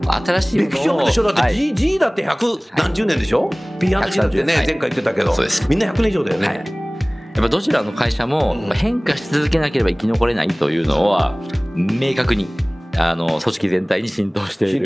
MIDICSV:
0, 0, Header, 1, 4, 480
1, 0, Start_track
1, 0, Tempo, 697674
1, 19, Time_signature, 4, 2, 24, 8
1, 9329, End_track
2, 0, Start_track
2, 0, Title_t, "Clean electric guitar"
2, 0, Program_c, 0, 27
2, 2179, Note_on_c, 0, 69, 76
2, 2632, Note_off_c, 0, 69, 0
2, 2654, Note_on_c, 0, 67, 72
2, 2872, Note_off_c, 0, 67, 0
2, 3150, Note_on_c, 0, 64, 87
2, 3274, Note_off_c, 0, 64, 0
2, 4111, Note_on_c, 0, 69, 70
2, 4558, Note_off_c, 0, 69, 0
2, 4580, Note_on_c, 0, 67, 76
2, 4796, Note_off_c, 0, 67, 0
2, 5066, Note_on_c, 0, 64, 64
2, 5192, Note_off_c, 0, 64, 0
2, 5308, Note_on_c, 0, 62, 75
2, 5520, Note_off_c, 0, 62, 0
2, 9329, End_track
3, 0, Start_track
3, 0, Title_t, "Grand piano"
3, 0, Program_c, 1, 0
3, 4, Note_on_c, 1, 53, 90
3, 8, Note_on_c, 1, 60, 87
3, 10, Note_on_c, 1, 62, 83
3, 14, Note_on_c, 1, 64, 80
3, 17, Note_on_c, 1, 67, 99
3, 461, Note_off_c, 1, 53, 0
3, 462, Note_off_c, 1, 60, 0
3, 464, Note_off_c, 1, 62, 0
3, 466, Note_off_c, 1, 64, 0
3, 467, Note_off_c, 1, 67, 0
3, 491, Note_on_c, 1, 53, 88
3, 495, Note_on_c, 1, 60, 92
3, 498, Note_on_c, 1, 62, 81
3, 502, Note_on_c, 1, 64, 80
3, 504, Note_on_c, 1, 67, 109
3, 1455, Note_off_c, 1, 53, 0
3, 1457, Note_off_c, 1, 60, 0
3, 1459, Note_off_c, 1, 62, 0
3, 1460, Note_off_c, 1, 64, 0
3, 1462, Note_off_c, 1, 67, 0
3, 1938, Note_on_c, 1, 52, 90
3, 1941, Note_on_c, 1, 55, 83
3, 1945, Note_on_c, 1, 57, 82
3, 1948, Note_on_c, 1, 62, 75
3, 1952, Note_on_c, 1, 66, 91
3, 2388, Note_off_c, 1, 52, 0
3, 2389, Note_off_c, 1, 55, 0
3, 2391, Note_off_c, 1, 57, 0
3, 2393, Note_off_c, 1, 62, 0
3, 2394, Note_off_c, 1, 66, 0
3, 2407, Note_on_c, 1, 52, 96
3, 2410, Note_on_c, 1, 55, 82
3, 2413, Note_on_c, 1, 57, 86
3, 2416, Note_on_c, 1, 62, 83
3, 2420, Note_on_c, 1, 78, 101
3, 3535, Note_off_c, 1, 52, 0
3, 3537, Note_off_c, 1, 55, 0
3, 3539, Note_off_c, 1, 57, 0
3, 3540, Note_off_c, 1, 62, 0
3, 3542, Note_off_c, 1, 78, 0
3, 3602, Note_on_c, 1, 52, 72
3, 3605, Note_on_c, 1, 55, 72
3, 3609, Note_on_c, 1, 57, 67
3, 3611, Note_on_c, 1, 62, 70
3, 3614, Note_on_c, 1, 66, 83
3, 3835, Note_off_c, 1, 52, 0
3, 3837, Note_off_c, 1, 55, 0
3, 3838, Note_off_c, 1, 57, 0
3, 3840, Note_off_c, 1, 62, 0
3, 3841, Note_off_c, 1, 66, 0
3, 3854, Note_on_c, 1, 52, 92
3, 3857, Note_on_c, 1, 55, 85
3, 3860, Note_on_c, 1, 57, 83
3, 3863, Note_on_c, 1, 62, 79
3, 3866, Note_on_c, 1, 66, 91
3, 4306, Note_off_c, 1, 52, 0
3, 4307, Note_off_c, 1, 55, 0
3, 4309, Note_off_c, 1, 57, 0
3, 4310, Note_off_c, 1, 62, 0
3, 4312, Note_off_c, 1, 66, 0
3, 4331, Note_on_c, 1, 52, 86
3, 4334, Note_on_c, 1, 55, 79
3, 4338, Note_on_c, 1, 57, 83
3, 4341, Note_on_c, 1, 62, 81
3, 4344, Note_on_c, 1, 78, 92
3, 5682, Note_off_c, 1, 52, 0
3, 5684, Note_off_c, 1, 55, 0
3, 5686, Note_off_c, 1, 57, 0
3, 5687, Note_off_c, 1, 62, 0
3, 5688, Note_off_c, 1, 78, 0
3, 5774, Note_on_c, 1, 53, 91
3, 5776, Note_on_c, 1, 56, 81
3, 5780, Note_on_c, 1, 58, 79
3, 5783, Note_on_c, 1, 63, 88
3, 5786, Note_on_c, 1, 67, 107
3, 6226, Note_off_c, 1, 53, 0
3, 6227, Note_off_c, 1, 56, 0
3, 6229, Note_off_c, 1, 58, 0
3, 6230, Note_off_c, 1, 63, 0
3, 6232, Note_off_c, 1, 67, 0
3, 6246, Note_on_c, 1, 53, 93
3, 6249, Note_on_c, 1, 56, 82
3, 6252, Note_on_c, 1, 58, 87
3, 6256, Note_on_c, 1, 63, 84
3, 6259, Note_on_c, 1, 67, 96
3, 7375, Note_off_c, 1, 53, 0
3, 7377, Note_off_c, 1, 56, 0
3, 7378, Note_off_c, 1, 58, 0
3, 7380, Note_off_c, 1, 63, 0
3, 7381, Note_off_c, 1, 67, 0
3, 7457, Note_on_c, 1, 53, 78
3, 7459, Note_on_c, 1, 60, 71
3, 7463, Note_on_c, 1, 62, 71
3, 7466, Note_on_c, 1, 64, 64
3, 7469, Note_on_c, 1, 67, 90
3, 7674, Note_off_c, 1, 53, 0
3, 7677, Note_off_c, 1, 60, 0
3, 7681, Note_off_c, 1, 62, 0
3, 7683, Note_off_c, 1, 64, 0
3, 7684, Note_on_c, 1, 53, 91
3, 7687, Note_off_c, 1, 67, 0
3, 7688, Note_on_c, 1, 60, 82
3, 7691, Note_on_c, 1, 62, 85
3, 7694, Note_on_c, 1, 64, 78
3, 7697, Note_on_c, 1, 67, 102
3, 8141, Note_off_c, 1, 53, 0
3, 8142, Note_off_c, 1, 60, 0
3, 8144, Note_off_c, 1, 62, 0
3, 8146, Note_off_c, 1, 64, 0
3, 8147, Note_off_c, 1, 67, 0
3, 8171, Note_on_c, 1, 53, 91
3, 8174, Note_on_c, 1, 60, 92
3, 8178, Note_on_c, 1, 62, 84
3, 8181, Note_on_c, 1, 64, 82
3, 8184, Note_on_c, 1, 67, 104
3, 9329, Note_off_c, 1, 53, 0
3, 9329, Note_off_c, 1, 60, 0
3, 9329, Note_off_c, 1, 62, 0
3, 9329, Note_off_c, 1, 64, 0
3, 9329, Note_off_c, 1, 67, 0
3, 9329, End_track
4, 0, Start_track
4, 0, Title_t, "Drums"
4, 21, Note_on_c, 9, 36, 105
4, 24, Note_on_c, 9, 42, 81
4, 90, Note_off_c, 9, 36, 0
4, 93, Note_off_c, 9, 42, 0
4, 256, Note_on_c, 9, 36, 91
4, 266, Note_on_c, 9, 42, 82
4, 325, Note_off_c, 9, 36, 0
4, 334, Note_off_c, 9, 42, 0
4, 501, Note_on_c, 9, 38, 113
4, 506, Note_on_c, 9, 42, 85
4, 570, Note_off_c, 9, 38, 0
4, 574, Note_off_c, 9, 42, 0
4, 744, Note_on_c, 9, 36, 93
4, 744, Note_on_c, 9, 46, 55
4, 812, Note_off_c, 9, 36, 0
4, 812, Note_off_c, 9, 46, 0
4, 980, Note_on_c, 9, 36, 107
4, 981, Note_on_c, 9, 42, 85
4, 1049, Note_off_c, 9, 36, 0
4, 1050, Note_off_c, 9, 42, 0
4, 1219, Note_on_c, 9, 36, 92
4, 1226, Note_on_c, 9, 42, 75
4, 1287, Note_off_c, 9, 36, 0
4, 1295, Note_off_c, 9, 42, 0
4, 1941, Note_on_c, 9, 36, 104
4, 1945, Note_on_c, 9, 42, 83
4, 2010, Note_off_c, 9, 36, 0
4, 2013, Note_off_c, 9, 42, 0
4, 2177, Note_on_c, 9, 36, 92
4, 2187, Note_on_c, 9, 42, 82
4, 2245, Note_off_c, 9, 36, 0
4, 2255, Note_off_c, 9, 42, 0
4, 2421, Note_on_c, 9, 38, 111
4, 2425, Note_on_c, 9, 42, 86
4, 2490, Note_off_c, 9, 38, 0
4, 2494, Note_off_c, 9, 42, 0
4, 2663, Note_on_c, 9, 36, 87
4, 2663, Note_on_c, 9, 42, 77
4, 2732, Note_off_c, 9, 36, 0
4, 2732, Note_off_c, 9, 42, 0
4, 2900, Note_on_c, 9, 36, 102
4, 2901, Note_on_c, 9, 42, 85
4, 2969, Note_off_c, 9, 36, 0
4, 2969, Note_off_c, 9, 42, 0
4, 3138, Note_on_c, 9, 36, 91
4, 3146, Note_on_c, 9, 42, 76
4, 3207, Note_off_c, 9, 36, 0
4, 3215, Note_off_c, 9, 42, 0
4, 3380, Note_on_c, 9, 38, 110
4, 3390, Note_on_c, 9, 42, 86
4, 3449, Note_off_c, 9, 38, 0
4, 3459, Note_off_c, 9, 42, 0
4, 3619, Note_on_c, 9, 36, 92
4, 3623, Note_on_c, 9, 42, 80
4, 3688, Note_off_c, 9, 36, 0
4, 3692, Note_off_c, 9, 42, 0
4, 3861, Note_on_c, 9, 36, 104
4, 3863, Note_on_c, 9, 42, 85
4, 3930, Note_off_c, 9, 36, 0
4, 3932, Note_off_c, 9, 42, 0
4, 4096, Note_on_c, 9, 36, 94
4, 4106, Note_on_c, 9, 42, 83
4, 4165, Note_off_c, 9, 36, 0
4, 4175, Note_off_c, 9, 42, 0
4, 4341, Note_on_c, 9, 38, 115
4, 4346, Note_on_c, 9, 42, 84
4, 4410, Note_off_c, 9, 38, 0
4, 4414, Note_off_c, 9, 42, 0
4, 4583, Note_on_c, 9, 42, 75
4, 4652, Note_off_c, 9, 42, 0
4, 4820, Note_on_c, 9, 36, 105
4, 4821, Note_on_c, 9, 42, 82
4, 4889, Note_off_c, 9, 36, 0
4, 4890, Note_off_c, 9, 42, 0
4, 5058, Note_on_c, 9, 36, 90
4, 5066, Note_on_c, 9, 42, 77
4, 5127, Note_off_c, 9, 36, 0
4, 5135, Note_off_c, 9, 42, 0
4, 5300, Note_on_c, 9, 38, 109
4, 5310, Note_on_c, 9, 42, 88
4, 5369, Note_off_c, 9, 38, 0
4, 5379, Note_off_c, 9, 42, 0
4, 5540, Note_on_c, 9, 36, 92
4, 5543, Note_on_c, 9, 42, 79
4, 5608, Note_off_c, 9, 36, 0
4, 5612, Note_off_c, 9, 42, 0
4, 5781, Note_on_c, 9, 36, 104
4, 5784, Note_on_c, 9, 42, 83
4, 5850, Note_off_c, 9, 36, 0
4, 5853, Note_off_c, 9, 42, 0
4, 6017, Note_on_c, 9, 36, 95
4, 6026, Note_on_c, 9, 42, 83
4, 6086, Note_off_c, 9, 36, 0
4, 6095, Note_off_c, 9, 42, 0
4, 6261, Note_on_c, 9, 38, 114
4, 6265, Note_on_c, 9, 42, 87
4, 6330, Note_off_c, 9, 38, 0
4, 6334, Note_off_c, 9, 42, 0
4, 6503, Note_on_c, 9, 42, 77
4, 6504, Note_on_c, 9, 36, 89
4, 6572, Note_off_c, 9, 36, 0
4, 6572, Note_off_c, 9, 42, 0
4, 6740, Note_on_c, 9, 36, 104
4, 6741, Note_on_c, 9, 42, 81
4, 6809, Note_off_c, 9, 36, 0
4, 6810, Note_off_c, 9, 42, 0
4, 6978, Note_on_c, 9, 36, 91
4, 6986, Note_on_c, 9, 42, 77
4, 7047, Note_off_c, 9, 36, 0
4, 7055, Note_off_c, 9, 42, 0
4, 7221, Note_on_c, 9, 38, 112
4, 7231, Note_on_c, 9, 42, 86
4, 7289, Note_off_c, 9, 38, 0
4, 7300, Note_off_c, 9, 42, 0
4, 7460, Note_on_c, 9, 36, 90
4, 7464, Note_on_c, 9, 42, 80
4, 7529, Note_off_c, 9, 36, 0
4, 7533, Note_off_c, 9, 42, 0
4, 7701, Note_on_c, 9, 36, 105
4, 7705, Note_on_c, 9, 42, 86
4, 7770, Note_off_c, 9, 36, 0
4, 7774, Note_off_c, 9, 42, 0
4, 7936, Note_on_c, 9, 36, 92
4, 7946, Note_on_c, 9, 42, 84
4, 8005, Note_off_c, 9, 36, 0
4, 8015, Note_off_c, 9, 42, 0
4, 8181, Note_on_c, 9, 38, 113
4, 8185, Note_on_c, 9, 42, 85
4, 8249, Note_off_c, 9, 38, 0
4, 8254, Note_off_c, 9, 42, 0
4, 8423, Note_on_c, 9, 36, 90
4, 8423, Note_on_c, 9, 46, 56
4, 8492, Note_off_c, 9, 36, 0
4, 8492, Note_off_c, 9, 46, 0
4, 8660, Note_on_c, 9, 36, 105
4, 8661, Note_on_c, 9, 42, 85
4, 8729, Note_off_c, 9, 36, 0
4, 8730, Note_off_c, 9, 42, 0
4, 8898, Note_on_c, 9, 36, 88
4, 8905, Note_on_c, 9, 42, 79
4, 8967, Note_off_c, 9, 36, 0
4, 8974, Note_off_c, 9, 42, 0
4, 9139, Note_on_c, 9, 38, 110
4, 9150, Note_on_c, 9, 42, 86
4, 9208, Note_off_c, 9, 38, 0
4, 9218, Note_off_c, 9, 42, 0
4, 9329, End_track
0, 0, End_of_file